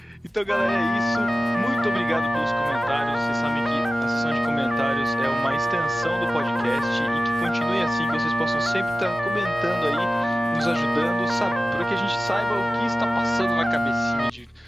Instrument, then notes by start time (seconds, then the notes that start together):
bagpipes
0.50 A#2 A#3 C5
0.69 D#5
0.75 D5
1.15 F5
1.28 D#5
1.55 D5
1.78 D5 F5
1.95 D5 D#5
2.13 C5 D5
2.27 D5
2.35 C5
2.71 A#4 D5
2.83 C5
2.88 G#4
3.14 A#4
3.66 D#5
3.85 G5
3.92 F5
4.31 D#5
4.45 F5
4.71 D5
5.24 D#5
5.47 D5 F5
6.03 C5
6.29 A#4
6.40 C5 D5
6.48 A#4
6.56 C5
6.60 G#4
6.64 A#4
6.79 D5
6.83 C5
7.08 D5
7.45 G5
7.49 F5
7.61 D#5
7.88 D5
8.10 F5
8.14 D5
8.66 F5
9.05 D#5
9.19 D5
9.45 D#5
9.93 F5
9.98 C5
10.24 D5
10.60 G5
10.64 F5
10.76 D#5
11.03 D5
11.30 A#4
11.52 C5 D5
11.82 A#4
13.41 D5
13.63 F5 G5
14.19 D#5